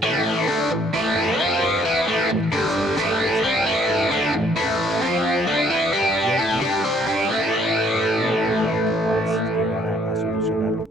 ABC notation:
X:1
M:4/4
L:1/8
Q:1/4=132
K:Am
V:1 name="Overdriven electric guitar" clef=bass
[A,,E,A,]2 [D,A,D] [A,,E,] [A,,E,A,]2 [F,CF]2 | [E,B,E] [A,,E,A,] [A,,E,] [G,,D,G,]2 [A,,E,A,]2 [C,G,C] | [A,,E,A,]2 [D,A,D] [A,,E,] [A,,E,A,]2 [F,CF]2 | [D,A,D] [E,B,E] [G,DG]2 [A,EA] [G,DG] [C,G,C] [G,DG] |
[A,,E,A,]8- | [A,,E,A,]8 |]